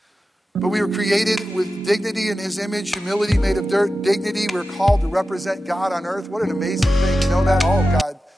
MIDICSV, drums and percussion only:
0, 0, Header, 1, 2, 480
1, 0, Start_track
1, 0, Key_signature, 6, "major"
1, 0, Tempo, 779221
1, 365, Time_signature, 4, 2, 24, 8
1, 4935, End_track
2, 0, Start_track
2, 0, Title_t, "Drums"
2, 847, Note_on_c, 9, 26, 100
2, 908, Note_off_c, 9, 26, 0
2, 1807, Note_on_c, 9, 26, 108
2, 1869, Note_off_c, 9, 26, 0
2, 2044, Note_on_c, 9, 36, 101
2, 2106, Note_off_c, 9, 36, 0
2, 2766, Note_on_c, 9, 26, 98
2, 2828, Note_off_c, 9, 26, 0
2, 3005, Note_on_c, 9, 36, 91
2, 3066, Note_off_c, 9, 36, 0
2, 4204, Note_on_c, 9, 42, 60
2, 4205, Note_on_c, 9, 36, 107
2, 4205, Note_on_c, 9, 49, 86
2, 4266, Note_off_c, 9, 42, 0
2, 4267, Note_off_c, 9, 36, 0
2, 4267, Note_off_c, 9, 49, 0
2, 4445, Note_on_c, 9, 42, 70
2, 4507, Note_off_c, 9, 42, 0
2, 4684, Note_on_c, 9, 42, 58
2, 4688, Note_on_c, 9, 26, 106
2, 4745, Note_off_c, 9, 42, 0
2, 4749, Note_off_c, 9, 26, 0
2, 4935, End_track
0, 0, End_of_file